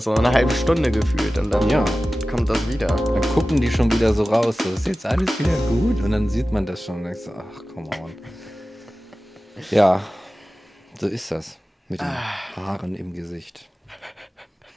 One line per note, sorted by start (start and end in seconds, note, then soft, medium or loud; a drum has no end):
0.16 0.78 A#1 loud
0.16 0.40 A#3 medium
0.16 0.40 C#4 medium
0.16 0.40 F4 medium
0.16 0.40 G#4 medium
0.16 0.40 C5 loud
0.16 kick loud
0.16 closed hi-hat loud
0.25 snare soft
0.33 closed hi-hat medium
0.41 1.34 A#3 medium
0.41 1.34 C#4 medium
0.41 1.35 F4 medium
0.41 1.35 G#4 medium
0.41 1.35 C5 medium
0.50 snare loud
0.50 closed hi-hat loud
0.67 kick medium
0.67 closed hi-hat medium
0.76 1.03 C#2 loud
0.76 snare soft
0.85 closed hi-hat medium
0.93 snare soft
1.02 1.34 A#1 loud
1.02 kick loud
1.02 closed hi-hat medium
1.10 closed hi-hat soft
1.19 snare loud
1.19 closed hi-hat loud
1.36 1.43 G#1 loud
1.36 closed hi-hat medium
1.44 closed hi-hat soft
1.52 2.14 G#1 loud
1.52 1.76 A#3 medium
1.52 1.76 D#4 medium
1.52 1.77 G4 medium
1.52 1.77 G#4 medium
1.52 1.77 C5 loud
1.52 closed hi-hat medium
1.61 snare soft
1.70 snare medium
1.70 closed hi-hat medium
1.77 2.87 A#3 medium
1.77 2.87 D#4 medium
1.77 2.87 G4 medium
1.77 2.87 G#4 medium
1.77 2.88 C5 medium
1.87 snare loud
1.87 closed hi-hat loud
2.04 kick medium
2.04 closed hi-hat medium
2.12 2.22 C2 loud
2.12 snare soft
2.21 2.39 D#1 medium
2.21 closed hi-hat medium
2.38 2.88 G#1 loud
2.38 kick loud
2.38 closed hi-hat medium
2.47 closed hi-hat soft
2.55 snare loud
2.55 closed hi-hat medium
2.72 closed hi-hat medium
2.81 closed hi-hat soft
2.88 3.50 A#1 loud
2.88 3.12 A#3 loud
2.88 3.13 C#4 medium
2.88 3.13 F4 medium
2.88 3.13 G#4 medium
2.88 3.13 C5 loud
2.88 kick loud
2.88 closed hi-hat medium
2.98 snare soft
3.06 closed hi-hat medium
3.13 4.23 A#3 medium
3.13 4.23 C#4 medium
3.13 4.23 F4 medium
3.13 4.24 G#4 medium
3.13 4.24 C5 medium
3.23 snare loud
3.23 closed hi-hat medium
3.40 kick medium
3.40 closed hi-hat medium
3.49 3.76 C#2 loud
3.49 snare soft
3.57 closed hi-hat medium
3.66 snare soft
3.74 4.07 A#1 loud
3.74 kick loud
3.74 closed hi-hat medium
3.83 closed hi-hat soft
3.91 snare loud
3.91 closed hi-hat medium
4.08 4.16 A#1 loud
4.08 closed hi-hat medium
4.17 closed hi-hat soft
4.26 closed hi-hat medium
4.34 snare soft
4.43 snare medium
4.43 closed hi-hat medium
4.60 snare loud
4.60 closed hi-hat medium
4.77 kick medium
4.77 closed hi-hat medium
4.85 snare soft
4.94 closed hi-hat medium
5.11 kick loud
5.11 closed hi-hat medium
5.19 closed hi-hat soft
5.28 snare loud
5.28 closed hi-hat medium
5.43 6.60 A#1 loud
5.43 9.79 A#3 medium
5.43 9.80 C#4 medium
5.43 9.81 F4 medium
5.43 9.81 G#4 medium
5.43 9.81 C5 medium
5.43 kick loud
5.43 crash medium